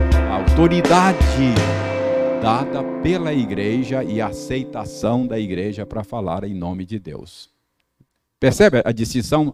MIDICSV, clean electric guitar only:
0, 0, Header, 1, 2, 480
1, 0, Start_track
1, 0, Key_signature, -1, "minor"
1, 0, Tempo, 722892
1, 1038, Time_signature, 4, 2, 24, 8
1, 5621, End_track
2, 0, Start_track
2, 0, Title_t, "Clean electric guitar"
2, 0, Program_c, 0, 27
2, 0, Note_on_c, 0, 53, 43
2, 0, Note_on_c, 0, 60, 49
2, 0, Note_on_c, 0, 64, 49
2, 70, Note_off_c, 0, 53, 0
2, 73, Note_on_c, 0, 50, 73
2, 74, Note_off_c, 0, 64, 0
2, 75, Note_off_c, 0, 60, 0
2, 78, Note_on_c, 0, 53, 84
2, 83, Note_on_c, 0, 60, 89
2, 91, Note_on_c, 0, 64, 85
2, 299, Note_off_c, 0, 64, 0
2, 307, Note_on_c, 0, 64, 51
2, 313, Note_off_c, 0, 60, 0
2, 315, Note_off_c, 0, 50, 0
2, 318, Note_off_c, 0, 53, 0
2, 321, Note_on_c, 0, 60, 51
2, 332, Note_on_c, 0, 53, 41
2, 546, Note_on_c, 0, 50, 52
2, 547, Note_off_c, 0, 53, 0
2, 552, Note_off_c, 0, 64, 0
2, 554, Note_off_c, 0, 60, 0
2, 555, Note_on_c, 0, 53, 57
2, 562, Note_on_c, 0, 60, 59
2, 570, Note_on_c, 0, 64, 53
2, 783, Note_off_c, 0, 64, 0
2, 791, Note_on_c, 0, 64, 47
2, 792, Note_off_c, 0, 50, 0
2, 797, Note_off_c, 0, 53, 0
2, 797, Note_off_c, 0, 60, 0
2, 805, Note_on_c, 0, 60, 43
2, 813, Note_on_c, 0, 53, 43
2, 1023, Note_on_c, 0, 50, 65
2, 1034, Note_off_c, 0, 53, 0
2, 1035, Note_off_c, 0, 64, 0
2, 1041, Note_off_c, 0, 60, 0
2, 1042, Note_on_c, 0, 53, 65
2, 1056, Note_on_c, 0, 60, 71
2, 1068, Note_on_c, 0, 64, 80
2, 3947, Note_off_c, 0, 50, 0
2, 3956, Note_off_c, 0, 53, 0
2, 3963, Note_off_c, 0, 60, 0
2, 3969, Note_off_c, 0, 64, 0
2, 5621, End_track
0, 0, End_of_file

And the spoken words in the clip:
A autoridade dada pela igreja e a aceitação da igreja para falar em nome de Deus. Percebe a distinção?